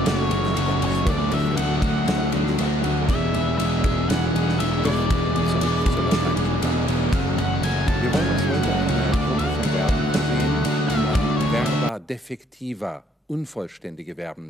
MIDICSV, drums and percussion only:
0, 0, Header, 1, 2, 480
1, 0, Start_track
1, 0, Tempo, 504202
1, 1021, Time_signature, 4, 2, 24, 8
1, 11319, End_track
2, 0, Start_track
2, 0, Title_t, "Drums"
2, 57, Note_on_c, 9, 51, 86
2, 66, Note_on_c, 9, 38, 98
2, 152, Note_off_c, 9, 51, 0
2, 161, Note_off_c, 9, 38, 0
2, 293, Note_on_c, 9, 51, 72
2, 389, Note_off_c, 9, 51, 0
2, 430, Note_on_c, 9, 38, 32
2, 525, Note_off_c, 9, 38, 0
2, 539, Note_on_c, 9, 51, 92
2, 635, Note_off_c, 9, 51, 0
2, 781, Note_on_c, 9, 51, 69
2, 877, Note_off_c, 9, 51, 0
2, 1016, Note_on_c, 9, 36, 105
2, 1018, Note_on_c, 9, 51, 95
2, 1111, Note_off_c, 9, 36, 0
2, 1113, Note_off_c, 9, 51, 0
2, 1252, Note_on_c, 9, 51, 65
2, 1348, Note_off_c, 9, 51, 0
2, 1498, Note_on_c, 9, 51, 101
2, 1593, Note_off_c, 9, 51, 0
2, 1734, Note_on_c, 9, 36, 86
2, 1737, Note_on_c, 9, 51, 75
2, 1829, Note_off_c, 9, 36, 0
2, 1832, Note_off_c, 9, 51, 0
2, 1977, Note_on_c, 9, 51, 90
2, 1986, Note_on_c, 9, 38, 108
2, 2072, Note_off_c, 9, 51, 0
2, 2082, Note_off_c, 9, 38, 0
2, 2211, Note_on_c, 9, 51, 72
2, 2307, Note_off_c, 9, 51, 0
2, 2349, Note_on_c, 9, 38, 33
2, 2444, Note_off_c, 9, 38, 0
2, 2461, Note_on_c, 9, 51, 85
2, 2556, Note_off_c, 9, 51, 0
2, 2702, Note_on_c, 9, 51, 64
2, 2797, Note_off_c, 9, 51, 0
2, 2939, Note_on_c, 9, 36, 112
2, 2944, Note_on_c, 9, 51, 88
2, 3034, Note_off_c, 9, 36, 0
2, 3039, Note_off_c, 9, 51, 0
2, 3182, Note_on_c, 9, 51, 61
2, 3277, Note_off_c, 9, 51, 0
2, 3423, Note_on_c, 9, 51, 88
2, 3519, Note_off_c, 9, 51, 0
2, 3655, Note_on_c, 9, 51, 68
2, 3658, Note_on_c, 9, 36, 84
2, 3751, Note_off_c, 9, 51, 0
2, 3753, Note_off_c, 9, 36, 0
2, 3901, Note_on_c, 9, 51, 88
2, 3911, Note_on_c, 9, 38, 104
2, 3997, Note_off_c, 9, 51, 0
2, 4006, Note_off_c, 9, 38, 0
2, 4149, Note_on_c, 9, 51, 66
2, 4244, Note_off_c, 9, 51, 0
2, 4273, Note_on_c, 9, 38, 32
2, 4368, Note_off_c, 9, 38, 0
2, 4380, Note_on_c, 9, 51, 88
2, 4475, Note_off_c, 9, 51, 0
2, 4618, Note_on_c, 9, 51, 67
2, 4713, Note_off_c, 9, 51, 0
2, 4859, Note_on_c, 9, 51, 92
2, 4860, Note_on_c, 9, 36, 106
2, 4955, Note_off_c, 9, 51, 0
2, 4956, Note_off_c, 9, 36, 0
2, 5099, Note_on_c, 9, 51, 62
2, 5195, Note_off_c, 9, 51, 0
2, 5343, Note_on_c, 9, 51, 93
2, 5438, Note_off_c, 9, 51, 0
2, 5579, Note_on_c, 9, 51, 70
2, 5581, Note_on_c, 9, 36, 89
2, 5674, Note_off_c, 9, 51, 0
2, 5676, Note_off_c, 9, 36, 0
2, 5818, Note_on_c, 9, 51, 87
2, 5828, Note_on_c, 9, 38, 103
2, 5914, Note_off_c, 9, 51, 0
2, 5923, Note_off_c, 9, 38, 0
2, 6063, Note_on_c, 9, 51, 70
2, 6158, Note_off_c, 9, 51, 0
2, 6306, Note_on_c, 9, 51, 93
2, 6402, Note_off_c, 9, 51, 0
2, 6552, Note_on_c, 9, 51, 66
2, 6647, Note_off_c, 9, 51, 0
2, 6785, Note_on_c, 9, 36, 109
2, 6789, Note_on_c, 9, 51, 91
2, 6880, Note_off_c, 9, 36, 0
2, 6884, Note_off_c, 9, 51, 0
2, 7029, Note_on_c, 9, 51, 58
2, 7124, Note_off_c, 9, 51, 0
2, 7266, Note_on_c, 9, 51, 86
2, 7361, Note_off_c, 9, 51, 0
2, 7501, Note_on_c, 9, 36, 82
2, 7502, Note_on_c, 9, 51, 65
2, 7597, Note_off_c, 9, 36, 0
2, 7597, Note_off_c, 9, 51, 0
2, 7740, Note_on_c, 9, 51, 78
2, 7750, Note_on_c, 9, 38, 103
2, 7836, Note_off_c, 9, 51, 0
2, 7845, Note_off_c, 9, 38, 0
2, 7982, Note_on_c, 9, 51, 70
2, 8077, Note_off_c, 9, 51, 0
2, 8118, Note_on_c, 9, 38, 32
2, 8213, Note_off_c, 9, 38, 0
2, 8218, Note_on_c, 9, 51, 81
2, 8314, Note_off_c, 9, 51, 0
2, 8459, Note_on_c, 9, 51, 60
2, 8554, Note_off_c, 9, 51, 0
2, 8698, Note_on_c, 9, 36, 103
2, 8698, Note_on_c, 9, 51, 85
2, 8793, Note_off_c, 9, 36, 0
2, 8793, Note_off_c, 9, 51, 0
2, 8940, Note_on_c, 9, 51, 65
2, 9035, Note_off_c, 9, 51, 0
2, 9169, Note_on_c, 9, 51, 98
2, 9264, Note_off_c, 9, 51, 0
2, 9410, Note_on_c, 9, 51, 70
2, 9414, Note_on_c, 9, 36, 86
2, 9505, Note_off_c, 9, 51, 0
2, 9509, Note_off_c, 9, 36, 0
2, 9650, Note_on_c, 9, 51, 96
2, 9660, Note_on_c, 9, 38, 103
2, 9746, Note_off_c, 9, 51, 0
2, 9755, Note_off_c, 9, 38, 0
2, 9899, Note_on_c, 9, 51, 72
2, 9995, Note_off_c, 9, 51, 0
2, 10136, Note_on_c, 9, 51, 90
2, 10231, Note_off_c, 9, 51, 0
2, 10374, Note_on_c, 9, 51, 72
2, 10469, Note_off_c, 9, 51, 0
2, 10616, Note_on_c, 9, 51, 93
2, 10617, Note_on_c, 9, 36, 110
2, 10711, Note_off_c, 9, 51, 0
2, 10712, Note_off_c, 9, 36, 0
2, 10857, Note_on_c, 9, 51, 72
2, 10953, Note_off_c, 9, 51, 0
2, 11098, Note_on_c, 9, 51, 88
2, 11193, Note_off_c, 9, 51, 0
2, 11319, End_track
0, 0, End_of_file